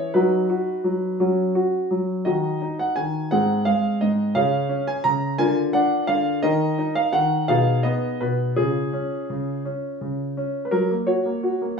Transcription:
0.00 0.13 E3 soft
0.00 0.13 C#5 medium
0.14 0.48 F#3 soft
0.14 1.16 D#4 soft
0.14 0.48 F#4 soft
0.14 1.20 B4 medium
0.50 0.84 F#4 soft
0.84 1.18 F#3 soft
1.20 1.54 F#3 soft
1.20 2.23 C#4 soft
1.20 1.54 F#4 soft
1.55 1.90 F#4 soft
1.91 2.25 F#3 soft
2.25 2.60 D#3 soft
2.25 2.60 D#4 soft
2.25 3.27 F#4 soft
2.25 2.78 D#5 medium
2.62 2.96 D#4 soft
2.79 2.97 F#5 medium
2.96 3.31 D#3 soft
2.96 3.31 G#5 medium
3.31 3.66 G#2 soft
3.31 4.32 C4 soft
3.31 4.32 G#4 soft
3.31 3.66 F#5 medium
3.65 4.00 G#3 soft
3.65 4.01 F5 medium
4.01 4.35 G#2 soft
4.01 4.32 D#5 medium
4.35 4.69 C#3 soft
4.35 4.68 C#4 soft
4.35 5.36 G#4 soft
4.35 4.87 F5 medium
4.69 5.03 C#4 soft
4.87 5.05 G#5 medium
5.04 5.38 C#3 soft
5.04 5.35 A#5 medium
5.38 5.73 D3 medium
5.38 6.39 F4 soft
5.38 6.39 A#4 soft
5.38 5.59 G#5 medium
5.73 6.08 D4 soft
5.73 6.08 F#5 medium
6.07 6.42 D3 soft
6.07 6.39 F5 medium
6.43 6.77 D#3 medium
6.43 6.77 D#4 soft
6.43 7.45 A#4 soft
6.43 6.91 D#5 medium
6.78 7.12 D#4 soft
6.95 7.13 F5 medium
7.13 7.48 D#3 soft
7.13 7.48 F#5 medium
7.48 7.84 B2 medium
7.48 8.53 D#4 soft
7.48 8.53 G#4 soft
7.48 7.84 F5 medium
7.83 8.19 B3 soft
7.83 8.20 D#5 medium
8.21 8.56 B2 soft
8.21 8.53 B4 medium
8.56 8.93 C#3 soft
8.56 10.70 F4 soft
8.56 9.65 G#4 medium
8.93 9.28 C#4 soft
9.30 9.65 C#3 soft
9.65 10.00 C#4 soft
10.01 10.37 C#3 soft
10.37 10.72 C#4 soft
10.65 10.73 B4 soft
10.71 10.90 F#3 soft
10.71 10.93 A#4 medium
10.91 11.09 A#3 soft
11.07 11.27 F#4 soft
11.07 11.74 C#5 soft
11.26 11.44 A#3 soft
11.43 11.62 F#4 soft
11.62 11.79 A#3 soft

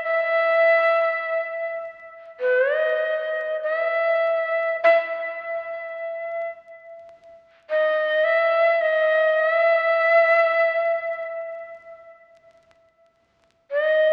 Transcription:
0.03 1.76 E5 medium
2.40 2.78 B4 medium
2.78 3.57 D#5 medium
3.63 3.75 D#5 medium
3.75 4.76 E5 medium
4.84 6.50 E5 medium
7.70 8.26 D#5 medium
8.24 8.83 E5 medium
8.81 9.42 D#5 medium
9.40 11.24 E5 loud
13.71 14.12 D#5 medium

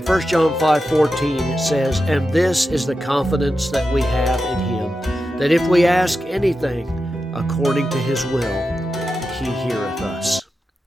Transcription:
0.06 0.62 E2 loud
0.06 0.57 E3 medium
0.06 0.31 B4 medium
0.06 0.31 E5 medium
0.31 0.58 E4 soft
0.31 0.58 G4 soft
0.31 0.58 A4 medium
0.31 0.58 B4 medium
0.31 0.59 C5 medium
0.59 1.01 E4 soft
0.59 1.01 G4 soft
0.59 0.66 G4 medium
0.59 1.01 B4 medium
0.59 0.67 B4 medium
0.68 0.74 G4 medium
0.68 0.74 B4 medium
0.75 0.81 G4 medium
0.75 0.80 B4 medium
0.81 0.88 G4 medium
0.81 0.87 B4 medium
0.86 1.23 B1 medium
0.86 1.37 B2 medium
0.86 0.94 B4 medium
0.90 0.95 G4 medium
0.95 1.03 G4 medium
0.95 1.02 B4 medium
1.05 1.12 B4 medium
1.05 1.11 D#5 medium
1.12 1.54 E4 medium
1.12 1.54 G4 soft
1.12 1.37 A4 medium
1.12 1.54 B4 medium
1.12 1.36 C5 medium
1.38 1.75 E2 loud
1.38 1.89 E3 medium
1.38 1.64 E4 medium
1.38 1.63 A4 medium
1.65 1.86 E4 soft
1.65 1.85 E4 medium
1.65 1.86 G4 soft
1.65 1.83 G4 medium
1.65 1.87 B4 soft
1.85 1.91 F#4 medium
1.85 1.91 A4 medium
1.91 2.46 F#2 loud
1.91 2.42 A3 medium
1.91 3.45 G4 medium
1.95 3.46 C4 medium
2.17 2.43 A4 soft
2.17 2.44 C5 medium
2.17 2.42 F#5 soft
2.43 2.86 A4 soft
2.43 2.86 C5 soft
2.43 2.85 F#5 soft
2.69 3.06 C3 medium
2.69 3.21 A3 medium
2.97 3.38 A4 soft
2.97 3.39 C5 medium
2.97 3.38 F#5 medium
3.22 3.59 C2 loud
3.22 3.73 F#3 medium
3.49 3.69 F#4 soft
3.49 3.70 A4 soft
3.49 3.70 C5 medium
3.74 4.30 B1 loud
3.74 4.02 B3 medium
3.74 3.99 B4 medium
3.74 3.98 E5 loud
4.00 4.27 F#4 soft
4.00 4.25 A4 medium
4.00 4.27 B4 soft
4.00 4.25 C5 medium
4.00 4.28 D#5 medium
4.26 4.69 F#4 soft
4.26 4.32 G4 medium
4.26 4.33 B4 medium
4.26 4.70 B4 soft
4.26 4.70 D#5 medium
4.33 4.37 F#4 medium
4.33 4.40 A4 medium
4.38 5.01 F#4 medium
4.38 5.00 B4 loud
4.53 4.90 F#2 medium
4.53 5.04 F#3 medium
4.81 5.22 F#4 medium
4.81 5.22 B4 soft
4.81 5.22 D#5 medium
5.03 5.42 D#2 loud
5.03 5.53 D#4 medium
5.03 5.53 F#4 medium
5.07 5.57 B3 medium
5.32 5.53 F#4 soft
5.32 5.53 B4 soft
5.32 5.53 D#5 soft
5.55 6.13 E2 loud
5.55 6.08 E3 medium
5.55 6.83 B3 medium
5.55 6.84 E4 medium
5.83 6.08 E4 soft
5.83 6.09 G4 soft
5.83 6.09 B4 medium
6.09 6.51 E4 soft
6.09 6.51 G4 soft
6.09 6.52 B4 medium
6.36 6.72 B1 medium
6.36 6.86 B2 medium
6.61 7.03 E4 soft
6.61 7.03 G4 soft
6.61 7.03 B4 medium
6.88 7.24 E2 loud
6.88 7.38 E3 medium
7.13 7.34 E4 soft
7.13 7.34 G4 soft
7.13 7.34 B4 soft
7.39 7.58 E2 loud
7.39 7.90 E3 medium
7.65 7.90 E4 soft
7.65 7.90 G4 soft
7.65 7.90 B4 medium
7.65 7.91 B4 medium
7.65 7.89 D#5 loud
7.91 8.33 E4 medium
7.91 8.33 G4 soft
7.91 8.15 A4 medium
7.91 8.33 B4 medium
7.91 8.16 C5 medium
8.15 8.54 B1 medium
8.15 8.68 B2 medium
8.15 8.40 G4 medium
8.15 8.41 B4 loud
8.42 8.91 E4 medium
8.42 8.85 E4 medium
8.42 8.85 G4 medium
8.42 8.91 A4 medium
8.42 8.85 B4 medium
8.69 9.05 E2 medium
8.69 9.20 E3 medium
8.93 9.16 E4 soft
8.93 8.98 F#4 medium
8.93 9.16 G4 soft
8.93 9.00 A4 medium
8.93 9.17 B4 medium
8.99 9.05 F#4 medium
8.99 9.06 A4 medium
9.07 9.12 F#4 medium
9.07 9.13 A4 medium
9.13 9.18 F#4 medium
9.13 9.21 A4 medium
9.20 9.39 C2 medium
9.20 9.71 C3 medium
9.20 9.25 F#4 medium
9.20 9.28 A4 medium
9.26 9.35 F#4 medium
9.26 9.37 A4 medium
9.43 9.71 C4 soft
9.43 9.69 E4 medium
9.43 9.71 E4 soft
9.43 9.70 G4 medium
9.43 9.72 G4 medium
9.70 10.14 C4 soft
9.70 9.95 D#4 medium
9.70 10.13 E4 soft
9.70 9.97 F#4 medium
9.70 10.14 G4 medium
9.97 10.35 G2 medium
9.97 10.40 G3 medium
9.97 10.40 E4 medium
9.97 10.40 G4 medium
10.24 10.40 C4 medium
10.24 10.40 E4 soft
10.24 10.40 G4 medium

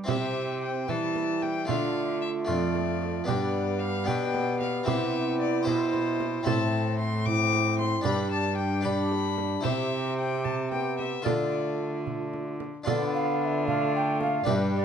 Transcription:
0.04 0.84 C3 soft
0.04 1.62 C4 soft
0.04 1.63 E4 soft
0.04 1.64 G4 soft
0.08 0.90 C3 medium
0.08 0.90 C4 soft
0.08 0.90 G4 medium
0.08 0.58 E5 medium
0.08 frame drum medium
0.61 0.90 G5 medium
0.88 1.64 E3 soft
0.88 1.68 E3 medium
0.88 1.68 G3 medium
0.88 1.68 E4 medium
0.88 1.44 A5 medium
0.88 frame drum soft
1.16 frame drum soft
1.42 1.69 G5 medium
1.42 frame drum soft
1.65 2.45 D3 soft
1.65 2.50 D3 medium
1.65 2.43 A3 soft
1.65 2.45 F4 soft
1.65 3.25 F4 medium
1.65 frame drum medium
1.69 3.25 A3 medium
1.69 2.21 F5 medium
2.21 2.29 E5 medium
2.45 3.27 F2 medium
2.45 3.24 F2 soft
2.45 3.24 A3 soft
2.45 3.25 F4 soft
2.45 3.26 D5 medium
2.45 frame drum soft
2.75 frame drum medium
3.02 frame drum soft
3.24 4.04 G2 soft
3.24 4.10 G2 medium
3.24 4.03 B3 soft
3.24 4.04 D4 soft
3.24 4.04 G4 soft
3.24 4.89 G4 medium
3.24 3.81 D5 medium
3.29 5.69 B3 medium
3.29 frame drum medium
3.80 4.08 F5 medium
4.04 4.83 B3 soft
4.04 4.84 D4 soft
4.04 4.85 G4 soft
4.04 4.59 G5 medium
4.04 frame drum soft
4.08 4.84 B2 medium
4.08 4.87 B2 medium
4.34 frame drum soft
4.60 4.86 F5 medium
4.60 frame drum soft
4.83 5.63 C4 soft
4.83 5.63 E4 medium
4.83 5.64 G4 soft
4.87 5.63 C3 medium
4.87 5.69 C3 medium
4.87 6.46 E4 medium
4.87 5.39 E5 medium
4.87 frame drum medium
5.40 5.66 D5 medium
5.63 6.42 B2 medium
5.63 6.43 E4 soft
5.63 6.43 G4 soft
5.63 6.42 C5 soft
5.63 6.44 C5 medium
5.67 6.47 B2 medium
5.67 6.47 E4 medium
5.67 frame drum soft
5.94 frame drum soft
6.20 frame drum soft
6.43 8.01 A2 medium
6.43 7.99 C4 soft
6.43 8.00 E4 soft
6.43 6.97 E4 medium
6.43 8.01 A4 soft
6.43 6.98 A5 medium
6.43 frame drum medium
6.47 8.02 A2 medium
6.47 6.97 C4 medium
6.99 7.27 C6 medium
7.26 8.07 C4 medium
7.26 8.06 E4 medium
7.26 7.78 D6 medium
7.26 frame drum soft
7.52 frame drum medium
7.79 8.04 C6 medium
7.79 frame drum soft
8.01 9.60 G2 medium
8.01 9.61 G2 medium
8.01 8.80 D4 soft
8.01 8.81 G4 soft
8.01 8.85 G4 medium
8.01 8.81 D5 medium
8.01 frame drum medium
8.05 8.85 D4 medium
8.05 8.31 B5 medium
8.31 8.56 A5 medium
8.57 8.86 G5 medium
8.81 9.60 D4 soft
8.81 9.61 G4 soft
8.81 9.63 G4 medium
8.81 9.62 D5 soft
8.81 9.65 B5 medium
8.81 frame drum soft
8.86 9.64 D4 medium
9.11 frame drum soft
9.38 frame drum soft
9.61 11.21 C3 soft
9.61 11.19 E4 soft
9.61 11.20 G4 soft
9.61 11.21 C5 soft
9.61 10.17 E5 medium
9.61 frame drum medium
9.65 11.22 C3 medium
9.65 10.74 C4 medium
9.65 11.22 G4 medium
10.18 10.46 G5 medium
10.44 10.70 A5 medium
10.44 frame drum soft
10.71 11.25 B3 medium
10.71 10.98 G5 medium
10.71 frame drum soft
10.99 11.26 E5 medium
10.99 frame drum soft
11.22 12.64 D3 medium
11.22 12.63 D3 soft
11.22 12.58 A3 soft
11.22 12.81 F4 soft
11.22 12.58 F4 medium
11.22 12.82 A4 soft
11.22 12.06 D5 medium
11.22 frame drum medium
12.07 frame drum soft
12.34 frame drum soft
12.60 frame drum soft
12.84 14.42 D3 medium
12.84 14.43 D3 medium
12.84 13.69 B3 medium
12.84 14.41 D4 medium
12.84 14.41 F4 medium
12.84 14.48 F4 medium
12.84 14.42 A4 medium
12.84 13.11 D5 loud
12.84 frame drum medium
13.14 13.41 F5 loud
13.41 13.66 E5 loud
13.41 13.46 F5 medium
13.67 14.46 A3 medium
13.67 13.93 F5 loud
13.67 frame drum medium
13.95 14.20 G5 loud
14.21 14.47 F5 loud
14.21 frame drum medium
14.44 14.85 G2 medium
14.44 14.85 G3 medium
14.44 14.85 D4 medium
14.44 14.85 G4 medium
14.44 14.85 B4 medium
14.44 frame drum medium
14.48 14.54 E5 loud
14.76 14.85 D5 loud

